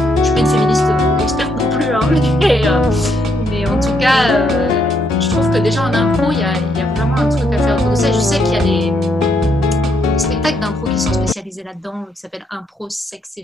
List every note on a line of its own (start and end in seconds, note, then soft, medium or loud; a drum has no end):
0.00 0.32 C#2 medium
0.00 0.34 C#3 medium
0.00 0.12 A3 medium
0.00 0.19 E4 medium
0.00 0.12 G#4 medium
0.16 0.95 C4 medium
0.16 0.95 E4 medium
0.16 0.95 F#4 medium
0.16 1.61 F#4 loud
0.16 kick medium
0.16 closed hi-hat soft
0.34 1.15 D2 loud
0.34 1.17 D3 medium
0.34 0.79 D4 medium
0.34 kick medium
0.34 closed hi-hat medium
0.57 cross-stick medium
0.57 closed hi-hat soft
0.77 1.20 E4 medium
0.77 closed hi-hat soft
0.98 1.57 C4 medium
0.98 1.57 E4 medium
0.98 1.57 F#4 medium
0.98 kick medium
0.98 closed hi-hat soft
1.19 1.97 A1 medium
1.19 1.99 A2 medium
1.19 1.62 D4 medium
1.19 kick medium
1.19 cross-stick medium
1.19 closed hi-hat medium
1.39 closed hi-hat soft
1.59 1.97 C4 medium
1.59 2.01 C4 medium
1.59 1.98 E4 medium
1.59 1.98 F#4 medium
1.59 closed hi-hat soft
1.81 closed hi-hat soft
2.01 2.80 C#2 medium
2.01 2.81 C#3 medium
2.01 2.42 E3 soft
2.01 2.42 B3 medium
2.01 2.42 D#4 medium
2.01 kick medium
2.01 cross-stick medium
2.01 closed hi-hat soft
2.06 2.49 B3 medium
2.22 closed hi-hat soft
2.42 closed hi-hat soft
2.48 2.67 G#3 medium
2.63 3.01 E3 medium
2.63 3.01 B3 medium
2.63 2.91 B3 medium
2.63 3.01 D#4 medium
2.63 kick soft
2.63 cross-stick medium
2.63 closed hi-hat soft
2.83 3.62 G#1 medium
2.83 3.64 G#2 medium
2.83 kick medium
2.83 closed hi-hat soft
2.89 3.07 G#3 medium
3.04 3.42 E3 medium
3.04 3.42 B3 medium
3.04 3.42 D#4 medium
3.04 closed hi-hat soft
3.25 cross-stick medium
3.25 closed hi-hat soft
3.46 4.25 E3 medium
3.46 4.25 A3 medium
3.46 kick soft
3.46 closed hi-hat soft
3.66 4.44 B1 loud
3.66 4.46 B2 medium
3.66 4.13 C#4 medium
3.66 kick medium
3.66 closed hi-hat soft
3.87 cross-stick medium
3.87 closed hi-hat soft
4.08 4.28 A3 medium
4.08 closed hi-hat soft
4.28 4.66 G#3 medium
4.28 4.53 C#4 medium
4.28 4.66 D4 medium
4.28 4.66 F4 medium
4.28 kick soft
4.28 closed hi-hat soft
4.49 5.27 E2 medium
4.49 5.09 E3 medium
4.49 4.71 B3 medium
4.49 kick medium
4.49 cross-stick medium
4.49 closed hi-hat soft
4.69 5.07 G#3 medium
4.69 5.07 D4 medium
4.69 5.07 F4 medium
4.69 closed hi-hat soft
4.90 closed hi-hat soft
5.10 5.89 F#3 medium
5.10 5.89 B3 medium
5.10 5.89 C#4 medium
5.10 kick soft
5.10 closed hi-hat soft
5.31 6.10 A1 loud
5.31 6.11 A2 medium
5.31 5.77 E4 medium
5.31 kick medium
5.31 cross-stick medium
5.31 closed hi-hat soft
5.52 closed hi-hat soft
5.73 5.97 C#4 medium
5.73 closed hi-hat soft
5.93 6.30 F#3 medium
5.93 6.31 B3 medium
5.93 6.31 C#4 medium
5.93 6.14 E4 medium
5.93 kick soft
5.93 cross-stick medium
5.93 closed hi-hat soft
6.14 6.92 E2 medium
6.14 6.94 E3 medium
6.14 kick medium
6.14 closed hi-hat soft
6.19 6.29 C#4 medium
6.34 6.72 F#3 medium
6.34 6.72 B3 medium
6.34 6.72 C#4 medium
6.34 closed hi-hat soft
6.55 cross-stick medium
6.55 closed hi-hat soft
6.75 7.54 A3 medium
6.75 7.54 B3 medium
6.75 7.54 F4 medium
6.75 kick soft
6.75 closed hi-hat soft
6.95 7.74 C#2 loud
6.95 7.75 C#3 medium
6.95 kick medium
6.95 closed hi-hat soft
7.17 7.42 D4 medium
7.17 cross-stick medium
7.17 closed hi-hat soft
7.37 7.59 A#3 medium
7.37 closed hi-hat soft
7.57 7.95 A3 medium
7.57 7.95 B3 medium
7.57 7.83 C#4 medium
7.57 7.95 F4 medium
7.57 kick soft
7.57 closed hi-hat soft
7.78 8.56 A1 medium
7.78 8.58 C#3 medium
7.78 8.02 B3 medium
7.78 kick medium
7.78 cross-stick medium
7.78 closed hi-hat soft
7.98 8.36 A3 medium
7.98 8.25 A3 medium
7.98 8.36 B3 medium
7.98 8.36 F4 medium
7.98 closed hi-hat soft
8.20 8.40 G3 medium
8.20 closed hi-hat soft
8.39 8.65 F3 medium
8.39 9.18 A3 medium
8.39 9.18 E4 medium
8.39 9.18 G#4 medium
8.39 kick soft
8.39 closed hi-hat soft
8.59 9.38 F#2 loud
8.59 9.39 F#3 medium
8.59 kick medium
8.59 cross-stick medium
8.59 closed hi-hat soft
8.64 9.85 E3 medium
8.81 closed hi-hat soft
9.02 closed hi-hat soft
9.21 9.59 A3 medium
9.21 9.59 E4 medium
9.21 9.59 G#4 medium
9.21 kick soft
9.21 cross-stick medium
9.21 closed hi-hat soft
9.41 10.20 C#2 medium
9.41 10.22 C#3 medium
9.41 kick medium
9.41 closed hi-hat soft
9.62 10.00 A3 medium
9.62 10.00 E4 medium
9.62 10.00 G#4 medium
9.62 closed hi-hat soft
9.84 cross-stick medium
9.84 closed hi-hat soft
10.03 10.83 A3 medium
10.03 10.83 C#4 medium
10.03 10.83 F#4 medium
10.03 kick soft
10.03 closed hi-hat soft
10.24 11.02 D#2 loud
10.24 10.85 D#3 medium
10.24 kick medium
10.24 closed hi-hat soft
10.44 cross-stick medium
10.44 closed hi-hat soft
10.65 closed hi-hat soft
10.85 11.23 F#3 medium
10.85 11.24 C4 medium
10.85 11.24 D#4 medium
10.85 kick soft
10.85 closed hi-hat soft
11.06 11.32 G#1 medium
11.06 11.32 G#2 medium
11.06 11.27 F#3 medium
11.06 kick medium
11.06 cross-stick medium
11.06 closed hi-hat soft
11.27 11.32 F#3 medium
11.27 11.32 A3 medium
11.27 11.32 C4 medium
11.27 11.32 D#4 medium
11.27 closed hi-hat soft